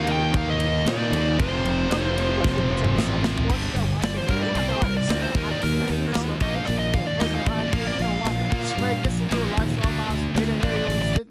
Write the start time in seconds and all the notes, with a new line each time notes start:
Already playing: D#2
0.06 D#3 A#3 D#4, ride
0.11 D#3 G5
0.32 D#2 D#3 A#3 D#4, kick, ride
0.37 F5
0.50 D#5
0.60 ride
0.85 A#2 D#3 A#3 D#4 D5, snare, ride
1.12 D#2 D#3 A#3 D#4, ride
1.38 F1 F2 C3 F3 C5, kick, ride
1.64 F1, ride
1.90 F1 F2 C3 F3, snare, ride
2.17 F2 C3 F3, ride
2.44 F1 F2 C3 F3, kick, snare
2.58 high tom
2.70 F1
2.84 mid tom
2.96 A1 F2 C3 F3, snare
3.22 F2 C3 F3, snare
3.38 floor tom
3.49 G1 G2 D3 G3, kick, crash
3.74 G1 G2 D3, open hi-hat
4.02 G1 G2 D3 D5, snare, open hi-hat
4.18 C5
4.27 G2 D3 G3 A#4, kick, open hi-hat
4.42 D5
4.54 C2 C3 G3 C4 D5, open hi-hat
4.69 C5
4.81 C2 C3 G3 A#4, kick, open hi-hat
4.97 D5
5.08 D2 C3 G3 C4 D5, snare, open hi-hat
5.21 C5
5.35 D#2 D#3 A#3 D#4 A#4, kick, open hi-hat
5.51 D5
5.61 D#2 D#3 A#3 A#4, open hi-hat
5.88 D#2 D#3 A#3, open hi-hat
6.13 D#2 D#3 A#3, snare, open hi-hat
6.40 A#1 D#3 A#3 D#4 D#5, kick, open hi-hat
6.56 F5
6.66 A#1 D#3 A#3 D5, open hi-hat
6.79 D#5
6.93 D#3 A#3 F5, kick, open hi-hat
7.07 D5
7.20 D#2 D#3 A#3 D#4 D#5, snare, open hi-hat
7.35 F5
7.46 A1 D#3 A#3 D5, kick, open hi-hat
7.60 D5
7.72 A#1 A#2 F3 A#3 F5, kick, crash
7.87 D5
7.98 A#1 A#2 F3, open hi-hat
8.02 F5
8.24 A#1 A#2 F3, snare, open hi-hat
8.50 A#2 F3 A#3, kick, open hi-hat
8.77 G2 A#2 F3, open hi-hat
9.04 A#1 A#2 F3, kick, open hi-hat
9.29 A#1 A#2 F3 A#3, snare, open hi-hat
9.56 D#2 A#2 F3, kick, open hi-hat
9.81 D2 D3 A3 D4, kick, open hi-hat
10.09 D2 D3 A3, open hi-hat
10.35 D2 D3 A3, snare, open hi-hat
10.60 A1 D3 A3 D4, kick, open hi-hat
10.64 D5
10.77 D5
10.87 A1 D3 A3 D5, open hi-hat
11.02 D5
11.13 D3 A3, kick, open hi-hat